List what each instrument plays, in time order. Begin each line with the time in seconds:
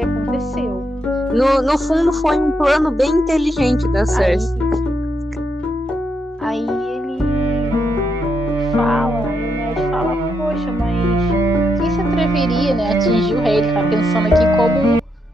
0.02 upright bass G1, felt piano D4
0.28 felt piano B3
0.53 felt piano B3
1.04 felt piano C#4
1.30 felt piano D4
1.80 felt piano D4
2.05 felt piano E4
2.30 felt piano F#4
2.81 felt piano D4
3.06 felt piano E4
3.56 upright bass B1, felt piano D4
3.83 felt piano E4
4.08 felt piano F#4
4.60 felt piano E4
4.86 felt piano D4
5.36 felt piano D4
5.63 felt piano E4
5.89 felt piano F#4
6.41 felt piano D4
6.68 felt piano F#4
7.18 upright bass G1, cello D3, felt piano D4
7.70 cello E3, felt piano A#3
7.97 felt piano G4
8.22 cello D3, felt piano E4
8.48 felt piano D4
8.73 felt piano A#3
9.24 cello E3, felt piano D4
9.76 cello D3, felt piano F#4
10.02 cello E3, felt piano E4
10.28 cello F#3
10.53 felt piano D4
10.79 upright bass A#1, cello F3
11.04 felt piano F4
11.30 cello G3, felt piano E4
11.55 felt piano D4
11.79 cello F3, felt piano E4
12.05 felt piano D4
12.56 felt piano D4
12.81 cello G3
13.06 cello F3, felt piano F4
13.31 cello D3, felt piano D4
13.56 felt piano D4
13.81 cello F3, felt piano D4
14.31 upright bass D#2, cello F#3, felt piano D#4
14.83 cello A#3, felt piano A#3